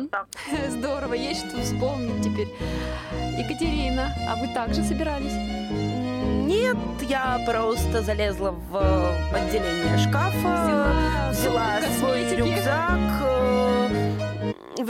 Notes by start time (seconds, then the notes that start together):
0.48 F5
0.53 D#2 D#3 F#3 D#4 F#4 A#4 D#5
1.04 A#1 F#3 D#4 F#4 A#4 F5
1.33 F#3 D#4 F#4 A#4 F#5
1.56 G#1 G#2 D#3 G#3 B3 D#4 B4 F5
1.87 D#5
2.07 F#2 G#3 B3 D#4 B4
2.59 B1 B2 D#3 F#3 B3 D#4 B4 D#5
3.11 B1 F#3 B3 D#4 B4 F5
3.40 F#5
3.63 A#1 A#2 F3 A#3 D4 F4 A#4 F5
3.70 F#5
3.78 F5
4.15 F2 A#3 D4 F4 A#4 F5
4.42 A#3 D4 F4 A#4
4.66 C#2 C#3 G#3 C#4 F4 C#5 D#5
4.75 F5
4.84 D#5
5.19 A#1 G#3 C#4 F4 C#5 F5
5.46 G#3 C#4 F4 C#5
5.51 F#5
5.69 G#1 G#2 D#3 G#3 D#4 G#4 A#4
5.74 F5
6.02 D#5
6.20 D#2 G#3 D#4 G#4 A#4
6.25 A#4
6.48 G#3 D#4 G#4 A#4
6.73 A#1 A#2 F3 A#3 D4 F4 A#4
6.78 D5
6.83 B4
6.91 D5
7.23 A#1 A#3 D4 F4 A#4
7.30 F5
7.51 A#3 D4 F4 A#4
7.70 F5
7.75 D#2 D#3 F#3 D#4 F#4 A#4
7.83 D#5
8.27 A#1 F#3 D#4 F#4 A#4
8.79 D#2 D#3 F#3 D#4 F#4 A#4 D#5
9.30 A#1 F#3 D#4 F#4 A#4 F5
9.37 B4 D#5
9.45 C#5 F5
9.59 D#5 F#5
9.82 G#1 G#2 D#3 G#3 B3 D#4 B4 F5
10.10 B4 D#5
10.32 D#2 G#3 B3 D#4 G#4 B4
10.36 B4
10.60 G#3 B3 D#4 B4
10.82 B1 B2 D#3 F#3 B3 D#4 B4
10.88 D#5
11.34 A1 F#3 B3 D#4 B4 F5
11.61 F#3 B3 D#4 B4 D#5
11.65 F#5
11.85 A#1 A#2 F3 A#3 D4 F4 A#4 F5
11.89 D5
12.35 G#2 A#3 D4 F4 A#4 D5 F5
12.64 A#3 D4 F4 A#4
12.87 C#2 C#3 G#3 C#4 F4 G#4 C#5
12.92 D#5
13.38 D#2 G#3 C#4 F4 C#5
13.43 F5
13.66 G#3 C#4 F4 C#5 D#5 F#5
13.88 G#1 G#2 D#3 G#3 D#4 G#4 A#4
13.93 A#4 F5
14.19 B4 D#5
14.40 A1 G#3 D#4 G#4 A#4